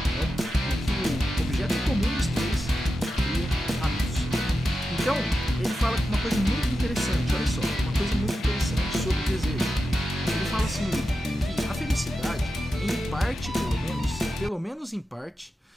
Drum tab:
CC |--------|--------|--------|--------|
RD |xxxxxxxx|xxxxxxxx|xxxxxxxx|xxxxxxxx|
SD |--o---o-|--o---o-|--o---o-|--o---o-|
BD |oo-ooo-o|oo-ooo-o|oo-ooo-o|oo-oo---|

CC |--------|--------|--------|--------|
RD |xxxxxxxx|xxxxxxxx|xxxxxxxx|xxxxxxx-|
SD |--o---o-|--o---o-|--o---o-|--o---oo|
BD |oo-ooo-o|oo-ooo-o|oo-ooo-o|oo-oo---|

CC |x-------|--------|--------|
RD |-xxxxxxx|xxxxxxxx|xxxxxxxx|
SD |--o---o-|--o---o-|--o---o-|
BD |o--o-o--|o--o-o--|o--o-o--|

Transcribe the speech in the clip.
É um, o que o objeto em comum dos três cria hábitos. Então, ele fala uma coisa muito interessante, olha só, uma coisa muito interessante sobre desejo. Ele fala assim no livro que a felicidade, em parte pelo menos, pelo menos em parte,